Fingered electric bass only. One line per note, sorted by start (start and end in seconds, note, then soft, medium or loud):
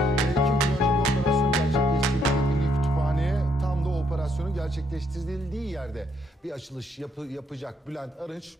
0.00 0.30 C2 medium
0.36 0.74 C#2 loud
0.80 1.03 A#1 medium
1.07 1.23 C2 loud
1.26 1.50 C#2 medium
1.54 1.71 D#2 medium
1.74 2.18 C2 medium
2.25 6.23 C#2 loud